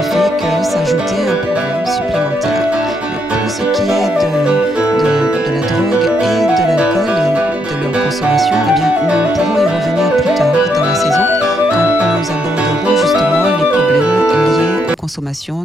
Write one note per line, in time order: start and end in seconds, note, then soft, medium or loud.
0.00 0.10 D3 soft
0.00 0.10 A3 soft
0.00 0.11 D4 soft
0.00 0.11 F#4 soft
0.00 0.12 E5 medium
0.11 0.27 G3 medium
0.11 0.27 A3 medium
0.11 0.27 B3 medium
0.11 0.25 D4 medium
0.11 0.27 D5 medium
0.27 0.39 A3 soft
0.27 0.40 B3 soft
0.27 0.39 D4 soft
0.27 0.40 D5 medium
0.40 0.56 G3 medium
0.40 0.56 A3 medium
0.40 0.56 B3 medium
0.40 0.55 D4 medium
0.40 0.50 E5 medium
0.50 0.59 E5 medium
0.56 0.68 A3 soft
0.56 0.69 B3 soft
0.56 0.69 D4 soft
0.61 0.69 E5 medium
0.68 0.85 G3 soft
0.68 0.85 A3 medium
0.68 0.85 B3 medium
0.68 0.84 D4 medium
0.68 0.88 D5 medium
0.86 0.97 A3 soft
0.86 0.98 B3 soft
0.86 0.98 D4 soft
0.86 1.01 B4 medium
0.98 1.14 G3 medium
0.98 1.14 A3 medium
0.98 1.15 B3 medium
0.98 1.13 D4 medium
0.98 1.15 E5 medium
1.14 1.27 A3 soft
1.14 1.26 B3 soft
1.14 1.27 D4 soft
1.14 1.25 D5 medium
1.23 1.43 E3 medium
1.23 1.43 G3 medium
1.23 1.29 C5 medium
1.27 1.43 B3 medium
1.27 1.42 G4 medium
1.27 1.44 B4 medium
1.43 1.55 G3 soft
1.43 1.55 B3 soft
1.43 1.55 G4 soft
1.43 1.59 D5 medium
1.55 1.72 E3 medium
1.55 1.72 G3 medium
1.55 1.72 B3 medium
1.55 1.71 G4 medium
1.55 1.72 E5 medium
1.72 1.84 G3 soft
1.72 1.85 B3 soft
1.72 1.85 G4 soft
1.72 1.84 E5 medium
1.84 2.01 E3 soft
1.84 2.01 G3 soft
1.84 2.01 B3 medium
1.84 2.00 G4 medium
1.84 2.03 F#5 medium
2.01 2.13 G3 soft
2.01 2.13 B3 soft
2.01 2.14 G4 soft
2.01 2.15 E5 medium
2.13 2.30 E3 medium
2.13 2.30 G3 medium
2.13 2.30 B3 medium
2.13 2.29 G4 medium
2.13 2.30 D5 medium
2.30 2.43 G3 soft
2.30 2.43 B3 soft
2.30 2.43 G4 soft
2.30 2.45 D5 medium
2.43 2.59 D2 medium
2.43 2.59 A2 medium
2.43 2.59 D3 medium
2.43 2.59 A3 medium
2.43 2.59 D4 medium
2.43 2.58 F#4 medium
2.43 2.88 E5 medium
2.59 2.71 D3 soft
2.59 2.71 A3 soft
2.59 2.72 D4 soft
2.59 2.72 F#4 soft
2.72 2.88 D2 medium
2.72 2.88 A2 medium
2.72 2.88 D3 medium
2.72 2.88 A3 medium
2.72 2.88 D4 medium
2.72 2.86 F#4 medium
2.88 3.00 D3 soft
2.88 3.00 A3 soft
2.88 3.01 D4 soft
2.88 3.00 F#4 soft
3.01 3.17 D3 medium
3.01 3.17 A3 medium
3.01 3.16 D4 medium
3.01 3.15 F#4 medium
3.17 3.29 D3 soft
3.17 3.29 A3 soft
3.17 3.29 D4 soft
3.17 3.29 F#4 soft
3.29 3.46 D2 medium
3.29 3.46 A2 medium
3.29 3.46 D3 medium
3.29 3.46 A3 medium
3.29 3.45 D4 medium
3.29 3.45 F#4 medium
3.46 3.58 D3 soft
3.46 3.59 A3 soft
3.46 3.59 D4 soft
3.46 3.59 F#4 soft
3.59 3.75 G3 medium
3.59 3.75 B3 medium
3.59 3.76 D4 medium
3.59 3.74 G4 medium
3.59 3.76 B4 medium
3.75 3.87 B3 soft
3.75 3.88 D4 soft
3.75 3.88 G4 soft
3.75 3.86 D5 medium
3.87 4.04 G3 medium
3.87 4.04 B3 medium
3.87 4.04 D4 medium
3.87 4.03 G4 medium
3.87 3.99 E5 loud
4.00 4.17 E5 medium
4.00 4.05 F#5 medium
4.04 4.16 B3 soft
4.04 4.17 D4 soft
4.04 4.17 G4 soft
4.16 4.33 G3 medium
4.16 4.33 B3 medium
4.16 4.33 D4 medium
4.16 4.32 G4 medium
4.16 4.31 D5 medium
4.31 4.46 D4 soft
4.31 4.46 G4 soft
4.31 4.47 D5 medium
4.36 4.45 B3 soft
4.46 4.62 G3 medium
4.46 4.62 B3 medium
4.46 4.62 D4 medium
4.46 4.61 G4 medium
4.46 4.74 B4 medium
4.62 4.74 B3 soft
4.62 4.75 D4 soft
4.62 4.75 G4 soft
4.74 4.91 A2 medium
4.74 4.91 E3 medium
4.74 4.91 B3 medium
4.74 4.91 C4 medium
4.74 4.90 E4 medium
4.74 5.57 A4 medium
4.91 5.04 B3 soft
4.91 5.04 C4 soft
4.91 5.04 E4 soft
5.04 5.20 A2 medium
5.04 5.20 E3 medium
5.04 5.21 B3 medium
5.04 5.20 C4 medium
5.04 5.19 E4 medium
5.20 5.33 B3 soft
5.20 5.33 C4 soft
5.20 5.33 E4 soft
5.33 5.49 E3 medium
5.33 5.50 B3 medium
5.33 5.49 C4 medium
5.33 5.48 E4 medium
5.49 5.61 B3 soft
5.49 5.62 C4 soft
5.49 5.62 E4 soft
5.62 5.78 A2 medium
5.62 5.78 E3 medium
5.62 5.78 B3 medium
5.62 5.78 C4 medium
5.62 5.77 E4 medium
5.78 5.91 B3 soft
5.78 5.91 C4 soft
5.78 5.91 E4 medium
5.90 6.07 A2 medium
5.90 6.07 E3 medium
5.90 6.07 A3 medium
5.90 6.08 B3 medium
5.90 6.06 E4 medium
5.90 6.08 B4 medium
6.07 6.19 A3 soft
6.07 6.19 B3 soft
6.07 6.20 E4 medium
6.07 6.20 D5 medium
6.18 6.36 A2 medium
6.18 6.36 E3 medium
6.18 6.35 A3 medium
6.18 6.36 B3 medium
6.18 6.34 E4 medium
6.18 6.35 E5 medium
6.35 6.48 A3 soft
6.35 6.48 B3 soft
6.35 6.48 E4 medium
6.35 6.50 E5 medium
6.48 6.65 E3 medium
6.48 6.64 A3 medium
6.48 6.65 B3 medium
6.48 6.63 E4 medium
6.48 6.66 F#5 loud
6.64 6.77 A3 soft
6.64 6.77 B3 soft
6.64 6.77 E4 soft
6.64 6.79 E5 medium
6.77 6.94 A2 medium
6.77 6.94 E3 medium
6.77 6.94 A3 medium
6.77 6.94 B3 medium
6.77 6.92 E4 medium
6.77 6.93 D5 medium
6.94 7.07 A3 soft
6.94 7.07 B3 soft
6.94 7.06 E4 soft
6.94 7.06 D5 medium
7.06 7.23 E3 medium
7.06 7.23 G3 medium
7.06 7.23 B3 medium
7.06 7.21 G4 medium
7.06 7.48 E5 medium
7.23 7.34 G3 soft
7.23 7.35 B3 soft
7.23 7.35 G4 soft
7.35 7.52 E3 medium
7.35 7.52 G3 medium
7.35 7.51 B3 medium
7.35 7.50 G4 medium
7.52 7.64 G3 soft
7.52 7.64 B3 soft
7.52 7.64 G4 soft
7.64 7.81 E3 medium
7.64 7.81 G3 medium
7.64 7.81 B3 medium
7.64 7.80 G4 medium
7.81 7.93 G3 soft
7.81 7.93 B3 soft
7.81 7.94 G4 medium
7.93 8.10 E3 medium
7.93 8.10 G3 medium
7.93 8.09 B3 medium
7.93 8.08 G4 medium
8.09 8.22 G3 soft
8.09 8.22 B3 soft
8.09 8.22 G4 medium
8.22 8.38 D2 medium
8.22 8.39 A2 medium
8.22 8.39 D3 medium
8.22 8.39 A3 medium
8.22 8.38 D4 medium
8.22 8.37 F#4 medium
8.22 8.65 F#5 medium
8.38 8.51 D3 soft
8.38 8.51 A3 soft
8.38 8.51 D4 soft
8.38 8.51 F#4 soft
8.51 8.68 D2 medium
8.51 8.68 A2 medium
8.51 8.68 D3 medium
8.51 8.68 A3 medium
8.51 8.67 D4 medium
8.51 8.66 F#4 medium
8.67 8.79 D3 soft
8.67 8.80 A3 soft
8.67 8.80 D4 soft
8.67 8.80 F#4 soft
8.67 8.79 G5 medium
8.80 8.96 D3 medium
8.80 8.97 A3 medium
8.80 8.96 D4 medium
8.80 8.95 F#4 medium
8.80 8.98 F#5 medium
8.96 9.08 D3 soft
8.96 9.08 A3 soft
8.96 9.09 D4 soft
8.96 9.09 F#4 soft
8.96 9.10 E5 medium
9.08 9.25 D2 medium
9.08 9.25 A2 medium
9.08 9.26 D3 medium
9.08 9.25 A3 medium
9.08 9.25 D4 medium
9.08 9.24 F#4 medium
9.08 9.26 D5 medium
9.25 9.38 D3 soft
9.25 9.38 A3 soft
9.25 9.38 D4 soft
9.25 9.38 F#4 medium
9.25 9.36 E5 medium
9.37 9.54 G3 medium
9.37 9.55 A3 medium
9.37 9.54 B3 medium
9.37 9.54 D4 medium
9.37 9.43 D5 medium
9.54 9.67 A3 soft
9.54 9.67 B3 soft
9.54 9.67 D4 medium
9.54 9.68 D5 medium
9.66 9.84 G3 medium
9.66 9.84 A3 medium
9.66 9.84 B3 medium
9.66 9.83 D4 medium
9.66 9.95 E5 medium
9.84 9.96 A3 soft
9.84 9.96 B3 soft
9.84 9.96 D4 soft
9.96 10.12 G3 soft
9.96 10.13 A3 medium
9.96 10.12 B3 medium
9.96 10.11 D4 medium
9.96 10.13 D5 medium
10.12 10.25 A3 soft
10.12 10.25 B3 soft
10.12 10.25 D4 soft
10.12 10.23 B4 medium
10.24 10.42 G3 medium
10.24 10.42 A3 medium
10.24 10.41 B3 medium
10.24 10.40 D4 medium
10.24 10.42 E5 medium
10.41 10.54 A3 soft
10.41 10.53 B3 soft
10.41 10.54 D4 soft
10.41 10.55 D5 medium
10.53 10.70 E3 medium
10.53 10.70 G3 medium
10.53 10.70 B3 medium
10.53 10.69 G4 medium
10.53 10.68 B4 medium
10.53 10.69 B5 medium
10.69 10.82 G3 soft
10.69 10.83 B3 soft
10.69 10.83 G4 soft
10.69 10.83 D5 medium
10.69 10.85 D6 medium
10.82 10.99 E3 medium
10.82 11.00 G3 medium
10.82 10.99 B3 medium
10.82 10.98 G4 medium
10.82 10.97 E5 medium
10.82 10.99 E6 medium
10.98 11.12 G3 soft
10.98 11.12 B3 soft
10.98 11.12 G4 medium
10.98 11.12 E5 medium
10.98 11.11 E6 medium
11.10 11.28 E3 medium
11.10 11.29 G3 medium
11.10 11.28 B3 medium
11.10 11.27 F#5 medium
11.10 11.43 F#6 medium
11.14 11.27 G4 medium
11.28 11.41 G3 soft
11.28 11.41 B3 soft
11.28 11.41 G4 soft
11.28 11.39 E5 medium
11.40 11.57 E3 medium
11.40 11.58 G3 medium
11.40 11.58 B3 medium
11.40 11.56 G4 medium
11.40 11.55 D5 medium
11.40 11.57 D6 medium
11.57 11.70 G3 soft
11.57 11.70 B3 soft
11.57 11.70 G4 soft
11.57 11.71 D5 medium
11.57 11.71 D6 medium
11.69 11.86 D2 medium
11.69 11.86 A2 medium
11.69 11.86 D3 medium
11.69 11.87 A3 medium
11.69 11.86 D4 medium
11.69 11.85 F#4 medium
11.69 12.15 E5 medium
11.69 12.15 E6 medium
11.86 11.99 D3 soft
11.86 11.99 A3 soft
11.86 11.99 D4 soft
11.86 11.99 F#4 soft
11.99 12.15 D2 medium
11.99 12.15 A2 medium
11.99 12.15 D3 medium
11.99 12.15 A3 medium
11.99 12.14 D4 medium
11.99 12.13 F#4 medium
12.15 12.26 D3 soft
12.15 12.27 A3 medium
12.15 12.27 D4 medium
12.15 12.27 F#4 soft
12.27 12.43 D3 medium
12.27 12.44 A3 medium
12.27 12.44 D4 medium
12.27 12.43 F#4 medium
12.44 12.56 D3 soft
12.44 12.56 A3 soft
12.44 12.57 D4 soft
12.44 12.56 F#4 medium
12.57 12.73 D2 medium
12.57 12.73 A2 medium
12.57 12.73 D3 medium
12.57 12.73 A3 medium
12.57 12.72 D4 medium
12.57 12.71 F#4 medium
12.72 12.84 D3 soft
12.72 12.85 A3 soft
12.72 12.85 D4 soft
12.72 12.85 F#4 soft
12.85 13.01 G3 medium
12.85 13.01 B3 medium
12.85 13.01 D4 medium
12.85 13.00 G4 medium
12.85 13.04 B4 medium
12.85 13.03 B5 medium
13.01 13.13 B3 soft
13.01 13.14 D4 soft
13.01 13.14 G4 medium
13.01 13.16 D5 medium
13.01 13.16 D6 medium
13.14 13.30 G3 medium
13.14 13.30 B3 medium
13.14 13.30 D4 medium
13.14 13.29 G4 medium
13.14 13.30 E5 loud
13.14 13.30 E6 medium
13.30 13.43 B3 soft
13.30 13.43 D4 soft
13.30 13.43 G4 soft
13.30 13.42 E5 medium
13.30 13.45 E6 medium
13.43 13.59 G3 medium
13.43 13.60 B3 medium
13.43 13.60 D4 medium
13.43 13.58 G4 medium
13.43 13.58 D5 medium
13.43 13.59 D6 medium
13.59 13.72 B3 soft
13.59 13.72 D4 soft
13.59 13.72 G4 soft
13.59 13.72 D5 medium
13.59 13.74 D6 medium
13.71 13.88 G3 medium
13.71 13.89 B3 medium
13.71 13.88 D4 medium
13.71 13.87 G4 medium
13.71 14.01 B4 medium
13.71 13.77 C#6 medium
13.76 14.03 B5 medium
13.88 14.00 B3 soft
13.88 14.01 D4 soft
13.88 14.00 G4 soft
14.00 14.17 A2 medium
14.00 14.17 E3 medium
14.00 14.17 B3 medium
14.00 14.17 C4 medium
14.00 14.16 E4 medium
14.00 14.87 A4 medium
14.00 14.87 A5 medium
14.17 14.29 B3 soft
14.17 14.29 C4 soft
14.17 14.29 E4 soft
14.29 14.46 A2 medium
14.29 14.46 E3 medium
14.29 14.46 B3 medium
14.29 14.45 C4 medium
14.29 14.44 E4 medium
14.45 14.58 B3 soft
14.45 14.59 C4 soft
14.45 14.58 E4 medium
14.58 14.74 E3 medium
14.58 14.75 B3 medium
14.58 14.75 C4 medium
14.58 14.74 E4 medium
14.75 14.87 B3 soft
14.75 14.88 C4 soft
14.75 14.87 E4 soft
14.87 14.94 A2 medium
14.87 14.94 E3 medium
14.87 14.94 B3 medium
14.87 14.94 C4 medium
14.87 14.94 E4 medium